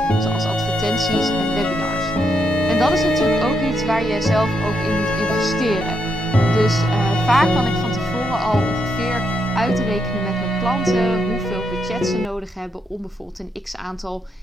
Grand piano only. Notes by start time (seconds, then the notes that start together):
Already playing: G#3 C#4 E4
0.09 A2
1.13 A3 C#4 E4
2.16 F#2
3.19 A3 D#4 A4
4.25 A1
5.29 A3 E4 A4
6.34 A#1
7.41 F#3 E4 C#5
8.54 B1
9.69 F#3 F#4 B4
10.86 F#3 F#4 B4
12.01 F#3 F#4 B4